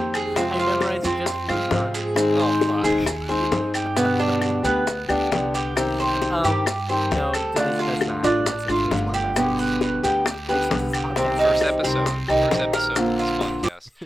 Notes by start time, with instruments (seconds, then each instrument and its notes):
Already playing: upright bass F2, nylon-string guitar D#3 A#3 C4 G4, cuban tres C5
0.14 cuban tres G#4, short guiro, claves, maracas
0.36 nylon-string guitar C3 F3 G#3 C4 F4, cuban tres C4, high bongo, long guiro, maracas
0.58 cuban tres F4, high bongo, maracas
0.81 high bongo, short guiro, claves, maracas
1.03 upright bass F2, nylon-string guitar F3 G#3 C4 F4, cuban tres C4, high bongo, short guiro, maracas
1.26 muted nylon-string guitar stroke, high bongo, long guiro, maracas
1.48 upright bass G2, nylon-string guitar F3 G#3 C4 F4, cuban tres F4, high bongo, claves, maracas
1.71 upright bass G#2, nylon-string guitar F3 G#3 C4 F4, high bongo, low bongo, short guiro, maracas
1.94 cuban tres G#4, short guiro, maracas
2.15 nylon-string guitar D#3 G#3 C4 D#4 G#4, high bongo, long guiro, claves, maracas
2.39 cuban tres C5, maracas
2.61 high bongo, short guiro, maracas
2.83 upright bass D#2, nylon-string guitar G#3 C4 D#4 G#4, cuban tres G#4, short guiro, maracas
3.06 muted nylon-string guitar stroke, high bongo, long guiro, claves, maracas
3.29 nylon-string guitar G#3 C4 D#4 G#4, cuban tres C5, maracas
3.51 upright bass G2, nylon-string guitar C4 D#4 G#4, high bongo, low bongo, short guiro, maracas
3.74 cuban tres G4, short guiro, claves, maracas
3.96 nylon-string guitar B2 D3 G3 B3 G4, cuban tres B3, high bongo, long guiro, maracas
4.19 cuban tres D4, high bongo, maracas
4.41 high bongo, short guiro, claves, maracas
4.63 upright bass D2, nylon-string guitar D3 G3 B3 G4, cuban tres B3, high bongo, short guiro, maracas
4.87 muted nylon-string guitar stroke, high bongo, long guiro, maracas
5.08 upright bass D2, nylon-string guitar D3 G3 B3 G4, cuban tres D4, high bongo, claves, maracas
5.31 upright bass C2, nylon-string guitar D3 G3 B3 G4, high bongo, low bongo, short guiro, maracas
5.54 cuban tres G4, short guiro, maracas
5.76 nylon-string guitar C3 D#3 G3 C4 G4, high bongo, long guiro, claves, maracas
6.00 cuban tres C5, maracas
6.21 high bongo, short guiro, maracas
6.44 upright bass G2, nylon-string guitar D#3 G3 C4 G4, cuban tres G4, short guiro, maracas
6.66 muted nylon-string guitar stroke, high bongo, long guiro, claves, maracas
6.89 nylon-string guitar D#3 G3 C4 G4, cuban tres C5, maracas
7.11 upright bass D2, nylon-string guitar G3 C4 G4, high bongo, low bongo, short guiro, maracas
7.34 cuban tres A4, short guiro, claves, maracas
7.56 nylon-string guitar D3 A3 D4 F4, cuban tres D4, high bongo, long guiro, maracas
7.79 cuban tres F4, high bongo, maracas
8.01 high bongo, short guiro, claves, maracas
8.23 upright bass A1, nylon-string guitar A3 D4 F4, cuban tres D4, high bongo, short guiro, maracas
8.46 muted nylon-string guitar stroke, high bongo, long guiro, maracas
8.68 upright bass G#1, nylon-string guitar A3 D4 F4, cuban tres F4, high bongo, claves, maracas
8.91 upright bass G1, nylon-string guitar D3 A3 D4 F4, high bongo, low bongo, short guiro, maracas
9.14 cuban tres G4, short guiro, maracas
9.36 nylon-string guitar B2 D3 G3 B3 G4, high bongo, long guiro, claves, maracas
9.59 cuban tres B4, maracas
9.81 high bongo, short guiro, maracas
10.03 upright bass D2, nylon-string guitar D3 G3 B3 G4, cuban tres G4, short guiro, maracas
10.26 muted nylon-string guitar stroke, high bongo, long guiro, claves, maracas
10.49 nylon-string guitar D3 G3 B3 G4, cuban tres B4, maracas
10.71 upright bass C2, nylon-string guitar D3 G3 B3 G4, high bongo, low bongo, short guiro, maracas
10.93 cuban tres G4, short guiro, claves, maracas
11.16 nylon-string guitar C3 D#3 G3 C4 G4, cuban tres C4, high bongo, long guiro, maracas
11.39 cuban tres D#4, high bongo, maracas
11.61 high bongo, short guiro, claves, maracas
11.83 upright bass C2, nylon-string guitar D#3 G3 C4 G4, cuban tres C4, high bongo, short guiro, maracas
12.06 muted nylon-string guitar stroke, high bongo, long guiro, maracas
12.28 upright bass C2, nylon-string guitar D#3 G3 C4 G4, cuban tres D#4, high bongo, claves, maracas
12.50 upright bass A#1, nylon-string guitar D#3 G3 C4 G4, high bongo, low bongo, short guiro, maracas
12.73 cuban tres A#4, high bongo, short guiro, maracas
12.95 nylon-string guitar D3 A#3 C4 F4, high bongo, long guiro, claves, maracas
13.19 cuban tres F4, maracas
13.41 high bongo, short guiro, maracas
13.63 upright bass G1, nylon-string guitar A#3 C4 F4, cuban tres G4, short guiro, maracas